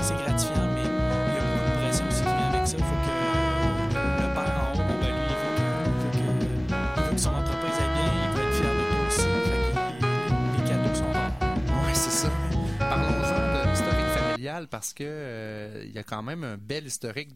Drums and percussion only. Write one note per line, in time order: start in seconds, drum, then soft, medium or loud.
0.00 closed hi-hat medium
0.15 closed hi-hat soft
0.15 shekere soft
0.27 kick medium
0.27 closed hi-hat medium
0.27 high conga medium
0.27 low conga medium
0.27 shekere medium
0.42 shekere soft
0.55 kick medium
0.55 closed hi-hat medium
0.55 shekere loud
0.71 closed hi-hat soft
0.71 shekere soft
0.84 snare medium
0.84 closed hi-hat medium
0.84 high conga medium
0.84 shekere medium
0.99 kick medium
0.99 snare soft
0.99 shekere soft
1.10 closed hi-hat medium
1.10 shekere medium
1.27 snare medium
1.27 high conga medium
1.27 shekere soft
1.39 snare soft
1.39 open hi-hat medium
1.39 high conga loud
1.39 low conga medium
1.39 shekere medium
1.55 snare medium
1.55 closed hi-hat soft
1.55 shekere soft
1.66 kick medium
1.66 closed hi-hat medium
1.66 high conga medium
1.66 shekere medium
1.81 closed hi-hat soft
1.81 shekere soft
1.94 kick medium
1.94 snare soft
1.94 closed hi-hat medium
1.94 high conga loud
1.94 shekere medium
2.09 kick medium
2.09 snare medium
2.09 shekere soft
2.22 closed hi-hat medium
2.22 high conga medium
2.22 shekere medium
2.37 snare medium
2.37 closed hi-hat soft
2.37 high conga medium
2.37 shekere soft
2.50 kick medium
2.50 snare soft
2.50 closed hi-hat medium
2.50 low conga medium
2.50 shekere medium
2.65 snare soft
2.65 low conga medium
2.65 shekere soft
2.78 kick medium
2.78 snare soft
2.78 crash medium
2.78 shekere medium
2.93 kick medium
2.93 snare soft
2.93 shekere soft
3.06 ride bell medium
3.06 high conga medium
3.06 shekere medium
3.22 snare soft
3.22 ride bell medium
3.22 shekere soft
3.33 ride bell medium
3.33 shekere medium
3.49 shekere soft
3.62 kick medium
3.62 open hi-hat medium
3.62 high conga loud
3.62 low conga medium
3.62 shekere medium
3.77 ride bell soft
3.77 shekere soft
3.90 ride bell medium
3.90 high conga medium
3.90 shekere medium
4.05 high conga medium
4.05 shekere soft
4.17 snare medium
4.17 ride bell soft
4.17 high conga loud
4.17 shekere medium
4.33 ride bell medium
4.33 shekere soft
4.46 ride bell medium
4.46 shekere medium
4.61 kick medium
4.61 snare soft
4.61 shekere soft
4.73 kick medium
4.73 ride bell medium
4.73 low conga medium
4.73 shekere medium
4.89 snare medium
4.89 ride bell medium
4.89 high conga medium
4.89 shekere soft
5.01 kick medium
5.01 ride bell medium
5.01 shekere medium
5.17 kick medium
5.17 shekere soft
5.29 ride bell medium
5.29 high conga medium
5.29 shekere medium
5.44 snare soft
5.44 ride bell medium
5.44 shekere soft
5.57 ride bell medium
5.57 shekere medium
5.72 high conga medium
5.72 shekere soft
5.84 kick medium
5.84 open hi-hat medium
5.84 high conga medium
5.84 low conga medium
5.84 shekere medium
6.01 ride bell medium
6.01 shekere soft
6.13 snare soft
6.13 ride bell medium
6.13 high conga medium
6.13 shekere loud
6.28 high conga medium
6.28 shekere soft
6.41 snare medium
6.41 ride bell medium
6.41 high conga medium
6.41 shekere medium
6.55 snare soft
6.55 low conga medium
6.55 shekere soft
6.69 snare soft
6.69 ride bell medium
6.69 shekere medium
6.83 kick medium
6.83 snare soft
6.83 shekere soft
6.96 kick medium
6.96 snare soft
6.96 ride bell medium
6.96 low conga medium
6.96 shekere medium
7.11 snare medium
7.11 ride bell medium
7.11 shekere soft
7.24 kick medium
7.24 ride bell medium
7.24 shekere medium
7.39 kick medium
7.39 shekere soft
7.51 ride bell medium
7.51 high conga medium
7.51 shekere medium
7.67 snare soft
7.67 ride bell medium
7.67 shekere soft
7.79 ride bell medium
7.79 shekere loud
7.94 shekere soft
8.06 kick medium
8.06 snare soft
8.06 open hi-hat medium
8.06 high conga medium
8.06 low conga medium
8.06 shekere medium
8.22 ride bell medium
8.22 shekere soft
8.35 ride bell medium
8.35 high conga medium
8.35 shekere loud
8.50 shekere soft
8.63 snare medium
8.63 ride bell medium
8.63 high conga loud
8.63 shekere medium
8.78 snare soft
8.78 ride bell medium
8.78 low conga medium
8.78 shekere soft
8.90 snare soft
8.90 ride bell medium
8.90 shekere medium
9.05 kick medium
9.05 snare soft
9.05 shekere soft
9.17 kick medium
9.17 ride bell soft
9.17 high conga medium
9.17 low conga medium
9.17 shekere medium
9.32 snare medium
9.32 ride bell medium
9.32 shekere soft
9.45 kick loud
9.45 ride bell medium
9.45 shekere loud
9.61 kick medium
9.61 snare soft
9.61 shekere soft
9.73 snare soft
9.73 ride bell soft
9.73 high conga medium
9.73 shekere medium
9.87 ride bell medium
9.87 shekere soft
10.00 ride bell medium
10.00 shekere medium
10.17 shekere soft
10.28 kick medium
10.28 open hi-hat medium
10.28 high conga loud
10.28 low conga medium
10.28 shekere medium
10.44 snare soft
10.44 ride bell medium
10.44 shekere soft
10.57 snare soft
10.57 ride bell medium
10.57 high conga medium
10.57 shekere medium
10.72 high conga medium
10.72 shekere soft
10.85 snare medium
10.85 ride bell medium
10.85 high conga medium
10.85 shekere medium
11.01 snare soft
11.01 low conga medium
11.01 shekere soft
11.13 ride bell medium
11.13 shekere medium
11.29 kick medium
11.29 snare soft
11.29 shekere soft
11.41 kick medium
11.41 ride bell medium
11.41 high conga medium
11.41 low conga medium
11.41 shekere medium
11.55 snare medium
11.55 ride bell medium
11.55 high conga medium
11.55 shekere soft
11.67 kick medium
11.67 ride bell medium
11.67 shekere medium
11.83 kick medium
11.83 shekere soft
11.96 ride bell medium
11.96 high conga medium
11.96 shekere medium
12.11 snare soft
12.11 ride bell medium
12.11 shekere soft
12.23 ride bell medium
12.23 shekere medium
12.39 shekere soft
12.51 kick medium
12.51 open hi-hat medium
12.51 high conga loud
12.51 low conga medium
12.51 shekere medium
12.67 ride bell medium
12.67 shekere soft
12.80 ride bell medium
12.80 high conga medium
12.80 shekere medium
12.95 high conga medium
12.95 shekere soft
13.08 snare medium
13.08 ride bell medium
13.08 high conga loud
13.08 shekere medium
13.22 snare soft
13.22 ride bell medium
13.22 low conga medium
13.22 shekere soft
13.35 ride bell medium
13.35 shekere medium
13.50 kick medium
13.50 snare soft
13.50 shekere soft
13.62 kick medium
13.62 ride bell medium
13.62 high conga medium
13.62 low conga medium
13.62 shekere medium
13.78 snare medium
13.78 ride bell medium
13.78 shekere soft
13.90 kick loud
13.90 ride bell medium
13.90 shekere medium
14.05 kick medium
14.05 shekere soft
14.17 snare soft
14.17 ride bell medium
14.17 high conga medium
14.17 shekere medium
14.33 shekere soft